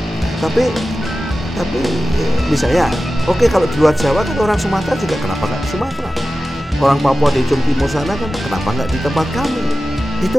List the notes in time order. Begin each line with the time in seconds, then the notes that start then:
Already playing: A1 A2 E3 A3
0.22 E2 A2 E3 A3, kick, crash
0.36 snare
0.50 A2 E3 A3, crash
0.74 D#2 A2 E3 A3, snare, crash
1.02 A2 E3 A3 E4 F#4, snare, crash
1.06 G4
1.30 E1 E2 B2 E3, kick, crash
1.58 E2 B2 E3, crash
1.83 A1 E2 B2, snare, crash
1.87 E3
2.12 E2 B2 E3, kick, crash
2.38 G#1 E2 B2 E3 E5, kick, crash
2.53 snare
2.58 G5
2.65 E2 B2 E3, kick, crash
2.74 E5
2.89 B1 D#5, snare, crash
2.94 E2 B2 E3 E5
3.05 D#5
3.11 E5
3.19 E2 B2 E3, snare, crash
3.46 E1 E2 E3 C#4, kick, ride
3.61 E4
3.69 F4
3.74 F#4, ride
3.86 E1 E2
4.00 G1 G2 G3, snare, ride
4.13 snare
4.27 ride
4.40 E1 E2
4.54 E1 E2 E3, kick, ride
4.81 F#4, ride
4.97 E4
5.06 D2 D3 C#4, snare, ride
5.11 D4
5.26 E4
5.35 ride
5.63 D2 D3 D4 E4, kick, ride
5.74 E1
5.78 E2
5.88 muted fingered electric bass stroke, muted distorted electric guitar stroke, ride
6.01 E1
6.06 E2
6.15 E1, snare, ride
6.20 E2 E3
6.45 ride
6.58 E1 E2
6.71 D2 D3 D4, kick, ride
7.00 ride
7.25 E1 E2 E3, snare, ride
7.53 ride
7.78 E1 F#4 G4, kick, ride
7.83 E2 E3
8.02 D4
8.06 ride
8.18 E1 E4
8.23 E2
8.34 G1 G2 G3, snare, ride
8.39 G4
8.57 D4
8.61 ride
8.76 E1 E2 E4
8.89 E1 E2 E3, kick, ride
8.94 G4
9.10 D4
9.17 ride
9.30 E4
9.44 D2 D3 D4 E4, snare, ride
9.71 ride
9.98 A1 A2 A3, kick, ride
10.26 ride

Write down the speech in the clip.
Uh, tapi tapi misalnya, oke kalau di luar Jawa kan orang Sumatera juga kenapa nggak di Sumatera? Orang Papua di ujung timur sana kan kenapa nggak di tempat kami? itu